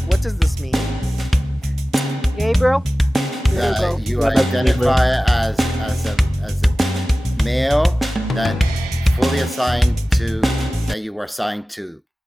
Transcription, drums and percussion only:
0.11 kick medium
0.11 closed hi-hat medium
0.42 kick loud
0.42 closed hi-hat medium
0.57 closed hi-hat medium
0.73 snare loud
0.73 closed hi-hat medium
1.03 open hi-hat medium
1.18 snare soft
1.18 closed hi-hat medium
1.33 kick loud
1.33 closed hi-hat medium
1.64 closed hi-hat medium
1.78 closed hi-hat medium
1.93 snare loud
1.93 closed hi-hat medium
2.09 closed hi-hat soft
2.24 kick medium
2.24 closed hi-hat medium
2.40 closed hi-hat medium
2.54 kick medium
2.54 closed hi-hat medium
2.86 closed hi-hat medium
3.00 kick medium
3.00 closed hi-hat medium
3.15 snare loud
3.15 closed hi-hat medium
3.31 snare soft
3.45 kick loud
3.45 open hi-hat medium
3.61 snare soft
3.61 closed hi-hat medium
3.76 closed hi-hat medium
3.91 closed hi-hat soft
4.06 closed hi-hat medium
4.21 closed hi-hat medium
4.36 snare loud
4.36 closed hi-hat medium
4.67 kick medium
4.67 snare soft
4.67 closed hi-hat medium
4.83 closed hi-hat medium
4.97 kick medium
4.97 closed hi-hat medium
5.13 closed hi-hat soft
5.28 kick loud
5.28 closed hi-hat medium
5.43 closed hi-hat medium
5.58 snare loud
5.58 closed hi-hat medium
5.74 closed hi-hat soft
5.88 open hi-hat medium
6.04 snare soft
6.04 closed hi-hat medium
6.19 kick loud
6.19 closed hi-hat medium
6.34 closed hi-hat soft
6.49 closed hi-hat medium
6.63 kick loud
6.63 closed hi-hat medium
6.79 snare loud
6.79 closed hi-hat loud
6.94 snare soft
6.94 closed hi-hat soft
7.09 kick medium
7.09 closed hi-hat medium
7.25 closed hi-hat medium
7.39 kick medium
7.39 closed hi-hat medium
7.71 closed hi-hat medium
7.85 kick medium
7.85 closed hi-hat medium
8.01 snare medium
8.16 high tom medium
8.30 mid tom medium
8.45 floor tom medium
8.61 kick loud
8.61 crash medium
8.76 closed hi-hat medium
8.92 closed hi-hat medium
9.06 kick loud
9.06 closed hi-hat medium
9.22 snare loud
9.37 snare soft
9.37 closed hi-hat medium
9.52 open hi-hat medium
9.67 closed hi-hat medium
9.82 kick medium
9.82 closed hi-hat medium
9.97 closed hi-hat medium
10.12 kick medium
10.12 closed hi-hat medium
10.28 closed hi-hat medium
10.43 snare loud
10.58 snare soft
10.58 closed hi-hat soft
10.73 open hi-hat medium
10.88 snare soft
10.88 closed hi-hat medium

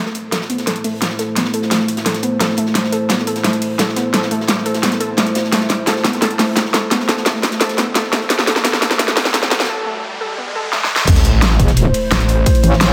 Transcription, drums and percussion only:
0.06 snare soft
0.15 closed hi-hat medium
0.32 snare loud
0.32 snare soft
0.32 closed hi-hat medium
0.41 snare medium
0.50 closed hi-hat medium
0.58 snare soft
0.58 closed hi-hat soft
0.67 snare soft
0.67 closed hi-hat medium
0.67 closed hi-hat loud
0.76 closed hi-hat soft
0.84 closed hi-hat medium
0.84 open hi-hat medium
1.02 snare soft
1.02 snare loud
1.02 closed hi-hat medium
1.10 snare soft
1.19 snare soft
1.19 closed hi-hat medium
1.36 snare medium
1.36 closed hi-hat medium
1.44 snare medium
1.53 closed hi-hat medium
1.62 snare soft
1.71 snare medium
1.71 snare loud
1.71 closed hi-hat loud
1.71 closed hi-hat medium
1.80 snare soft
1.88 closed hi-hat medium
1.97 snare medium
1.97 closed hi-hat soft
2.06 snare medium
2.06 closed hi-hat medium
2.14 snare soft
2.14 closed hi-hat soft
2.23 closed hi-hat medium
2.40 snare medium
2.40 snare loud
2.40 closed hi-hat loud
2.40 closed hi-hat medium
2.49 snare soft
2.57 closed hi-hat medium
2.66 snare soft
2.75 snare medium
2.75 closed hi-hat loud
2.75 closed hi-hat medium
2.84 snare soft
2.92 closed hi-hat medium
3.09 snare loud
3.09 snare medium
3.09 closed hi-hat medium
3.18 snare medium
3.27 closed hi-hat medium
3.36 snare soft
3.36 closed hi-hat soft
3.44 snare medium
3.44 closed hi-hat medium
3.53 closed hi-hat soft
3.62 closed hi-hat medium
3.62 open hi-hat medium
3.79 snare loud
3.79 snare medium
3.79 closed hi-hat medium
3.89 snare soft
3.96 snare soft
3.96 closed hi-hat medium
4.14 snare medium
4.14 closed hi-hat medium
4.22 snare medium
4.31 closed hi-hat medium
4.41 snare soft
4.48 snare medium
4.48 snare loud
4.48 closed hi-hat loud
4.48 closed hi-hat medium
4.57 snare soft
4.66 closed hi-hat medium
4.74 snare medium
4.74 closed hi-hat soft
4.83 snare medium
4.83 closed hi-hat medium
4.92 snare soft
4.92 closed hi-hat soft
5.00 closed hi-hat medium
5.17 snare loud
5.17 snare medium
5.17 closed hi-hat medium
5.26 snare soft
5.26 closed hi-hat soft
5.35 snare loud
5.35 closed hi-hat medium
5.44 snare soft
5.52 snare medium
5.52 closed hi-hat medium
5.61 snare soft
5.69 snare medium
5.69 closed hi-hat medium
5.86 snare medium
5.86 snare loud
5.86 closed hi-hat medium
5.96 snare medium
6.04 snare medium
6.04 closed hi-hat medium
6.13 snare soft
6.13 closed hi-hat soft
6.22 snare medium
6.22 closed hi-hat medium
6.31 closed hi-hat soft
6.39 snare medium
6.39 closed hi-hat medium
6.39 open hi-hat medium
6.56 snare loud
6.56 snare medium
6.56 closed hi-hat medium
6.65 snare soft
6.74 snare soft
6.74 snare medium
6.74 closed hi-hat medium
6.91 snare medium
6.91 closed hi-hat medium
7.00 snare soft
7.09 snare medium
7.09 closed hi-hat medium
7.17 snare soft
7.26 snare loud
7.26 snare medium
7.26 closed hi-hat medium
7.35 snare soft
7.43 snare medium
7.43 closed hi-hat medium
7.52 snare medium
7.52 closed hi-hat soft
7.61 snare medium
7.61 closed hi-hat medium
7.69 snare soft
7.69 closed hi-hat soft
7.78 snare medium
7.78 closed hi-hat medium
7.95 snare loud
7.95 snare medium
7.95 closed hi-hat medium
8.03 snare soft
8.12 snare medium
8.12 closed hi-hat medium
8.21 snare soft
8.30 snare medium
8.30 closed hi-hat medium
8.39 snare medium
8.47 snare medium
8.47 closed hi-hat medium
8.56 snare medium
8.64 snare loud
8.64 closed hi-hat medium
8.73 snare medium
8.82 snare loud
8.82 closed hi-hat medium
8.90 snare soft
8.90 snare medium
8.90 closed hi-hat soft
8.99 snare loud
8.99 closed hi-hat medium
9.08 snare medium
9.08 closed hi-hat soft
9.17 snare loud
9.17 closed hi-hat medium
9.17 open hi-hat medium
9.25 snare medium
9.34 snare loud
9.34 closed hi-hat medium
9.43 snare soft
9.43 snare medium
9.50 snare loud
9.50 closed hi-hat medium
9.59 snare medium
9.59 closed hi-hat medium
9.64 snare medium
9.64 closed hi-hat medium
10.73 snare medium
10.84 snare medium
10.96 snare loud
11.07 kick loud
11.07 closed hi-hat loud
11.07 closed hi-hat medium
11.07 crash loud
11.16 snare soft
11.16 closed hi-hat soft
11.25 closed hi-hat medium
11.42 snare loud
11.42 closed hi-hat medium
11.42 closed hi-hat loud
11.51 snare medium
11.59 kick loud
11.59 closed hi-hat medium
11.68 snare soft
11.68 closed hi-hat soft
11.77 closed hi-hat medium
11.94 closed hi-hat medium
11.94 open hi-hat medium
12.11 snare loud
12.11 closed hi-hat medium
12.20 snare soft
12.20 closed hi-hat soft
12.28 closed hi-hat medium
12.46 kick loud
12.46 closed hi-hat loud
12.46 open hi-hat medium
12.55 closed hi-hat soft
12.63 closed hi-hat medium
12.73 snare soft
12.81 snare loud
12.81 closed hi-hat loud
12.81 closed hi-hat medium

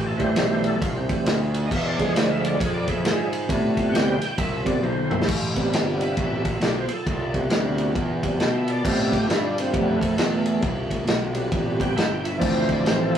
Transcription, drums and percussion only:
0.20 kick medium
0.20 ride medium
0.36 snare loud
0.36 ride medium
0.64 ride medium
0.82 kick loud
0.82 ride medium
1.09 kick medium
1.09 ride medium
1.26 snare loud
1.26 ride medium
1.54 ride medium
1.71 kick loud
1.71 crash medium
1.99 kick medium
1.99 ride medium
2.16 snare loud
2.16 ride loud
2.45 ride medium
2.60 kick loud
2.60 ride loud
2.88 kick medium
2.88 ride medium
3.05 snare loud
3.05 ride medium
3.33 ride medium
3.49 kick loud
3.49 ride loud
3.77 kick medium
3.77 ride medium
3.95 snare loud
3.95 ride medium
4.22 snare soft
4.22 ride medium
4.38 kick loud
4.38 ride loud
4.66 kick medium
4.66 ride medium
4.84 high tom medium
5.11 mid tom medium
5.22 snare medium
5.28 kick loud
5.28 crash loud
5.56 kick medium
5.56 ride medium
5.73 snare loud
5.73 ride loud
6.01 ride medium
6.17 kick loud
6.17 ride loud
6.45 kick medium
6.45 ride medium
6.61 snare loud
6.61 ride medium
6.89 ride medium
7.07 kick loud
7.07 ride loud
7.34 kick medium
7.34 ride medium
7.50 snare loud
7.50 ride loud
7.78 ride medium
7.95 kick loud
7.95 ride medium
8.23 kick medium
8.23 ride medium
8.40 snare medium
8.40 ride medium
8.68 ride medium
8.85 kick loud
8.85 crash loud
9.12 kick medium
9.12 ride medium
9.30 snare loud
9.30 ride loud
9.58 snare soft
9.58 ride medium
9.74 kick loud
9.74 ride loud
10.01 kick medium
10.01 ride medium
10.18 snare loud
10.18 ride loud
10.46 ride medium
10.62 kick loud
10.62 ride loud
10.91 kick medium
10.91 ride medium
11.07 snare loud
11.07 ride medium
11.35 ride medium
11.52 kick loud
11.52 ride medium
11.80 kick medium
11.80 ride medium
11.97 snare loud
11.97 ride medium
12.25 ride medium
12.41 kick loud
12.41 crash medium
12.69 kick medium
12.69 ride medium
12.86 snare loud
12.86 ride medium

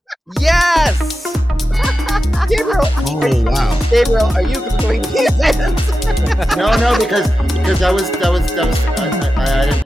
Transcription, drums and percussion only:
0.37 kick loud
0.37 closed hi-hat medium
0.37 cabasa soft
0.61 closed hi-hat medium
0.61 cabasa medium
0.76 closed hi-hat soft
0.76 percussion blips soft
0.76 cabasa soft
0.85 kick loud
0.85 snare loud
0.85 closed hi-hat medium
0.85 cabasa medium
1.10 closed hi-hat medium
1.10 cabasa medium
1.25 closed hi-hat soft
1.25 cabasa soft
1.34 kick loud
1.34 closed hi-hat medium
1.34 percussion blips soft
1.34 cabasa soft
1.59 closed hi-hat medium
1.59 cabasa medium
1.74 cabasa soft
1.83 kick loud
1.83 snare loud
1.83 closed hi-hat medium
1.83 cabasa soft
1.99 percussion blips soft
1.99 cabasa soft
2.08 closed hi-hat medium
2.08 cabasa medium
2.23 closed hi-hat soft
2.23 cabasa soft
2.33 kick loud
2.33 closed hi-hat medium
2.33 cabasa medium
2.48 cabasa soft
2.58 closed hi-hat medium
2.58 closed hi-hat loud
2.58 percussion blips soft
2.58 cabasa medium
2.73 cabasa soft
2.82 kick loud
2.82 snare loud
2.82 open hi-hat medium
2.82 cabasa soft
2.97 cabasa soft
3.06 closed hi-hat medium
3.06 closed hi-hat loud
3.06 cabasa loud
3.21 closed hi-hat soft
3.21 percussion blips soft
3.21 cabasa soft
3.32 kick loud
3.32 closed hi-hat medium
3.32 cabasa medium
3.55 closed hi-hat medium
3.55 cabasa medium
3.70 snare soft
3.70 cabasa soft
3.80 kick loud
3.80 snare loud
3.80 closed hi-hat medium
3.80 percussion blips soft
3.80 cabasa soft
3.95 closed hi-hat soft
3.95 cabasa soft
4.05 closed hi-hat medium
4.05 cabasa medium
4.20 closed hi-hat soft
4.20 cabasa soft
4.30 kick loud
4.30 closed hi-hat medium
4.30 cabasa medium
4.45 percussion blips soft
4.54 closed hi-hat loud
4.54 closed hi-hat medium
4.54 cabasa medium
4.70 closed hi-hat soft
4.70 cabasa soft
4.79 kick loud
4.79 snare loud
4.79 closed hi-hat medium
4.79 cabasa medium
5.03 closed hi-hat medium
5.03 percussion blips soft
5.03 cabasa medium
5.18 closed hi-hat soft
5.18 cabasa soft
5.28 kick loud
5.28 closed hi-hat medium
5.28 cabasa medium
5.52 closed hi-hat medium
5.52 cabasa loud
5.68 percussion blips soft
5.68 cabasa soft
5.77 kick loud
5.77 snare loud
5.77 closed hi-hat medium
5.77 cabasa soft
5.92 cabasa soft
6.02 closed hi-hat medium
6.02 cabasa medium
6.17 closed hi-hat soft
6.17 cabasa soft
6.26 kick loud
6.26 closed hi-hat medium
6.26 percussion blips soft
6.26 cabasa medium
6.42 cabasa soft
6.50 closed hi-hat medium
6.50 cabasa medium
6.66 cabasa soft
6.76 kick loud
6.76 snare loud
6.76 open hi-hat medium
6.76 cabasa medium
6.91 percussion blips soft
6.91 cabasa soft
7.00 closed hi-hat medium
7.00 cabasa medium
7.15 closed hi-hat soft
7.15 cabasa soft
7.25 kick loud
7.25 closed hi-hat medium
7.25 cabasa soft
7.49 closed hi-hat medium
7.49 percussion blips soft
7.49 cabasa medium
7.64 snare medium
7.64 cabasa soft
7.74 kick loud
7.74 snare loud
7.74 closed hi-hat medium
7.74 cabasa medium
7.88 closed hi-hat soft
7.88 cabasa soft
7.98 closed hi-hat medium
7.98 cabasa medium
8.13 closed hi-hat soft
8.13 percussion blips soft
8.13 cabasa soft
8.23 kick loud
8.23 closed hi-hat medium
8.23 cabasa soft
8.48 closed hi-hat medium
8.48 cabasa medium
8.63 closed hi-hat soft
8.63 percussion blips soft
8.63 cabasa soft
8.72 kick loud
8.72 snare loud
8.72 closed hi-hat medium
8.72 cabasa soft
8.97 closed hi-hat medium
8.97 mid tom medium
8.97 cabasa medium
9.12 closed hi-hat soft
9.12 mid tom medium
9.12 cabasa soft
9.21 kick loud
9.21 closed hi-hat medium
9.21 percussion blips soft
9.21 cabasa medium
9.36 mid tom medium
9.46 closed hi-hat medium
9.46 cabasa medium
9.62 cabasa soft
9.71 kick loud
9.71 snare loud
9.71 closed hi-hat medium
9.71 cabasa soft

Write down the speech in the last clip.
Yes. Gabriel, Oh wow! Gabriel, are you googling his answer? No, no, because because I was that was that was I, I, I had him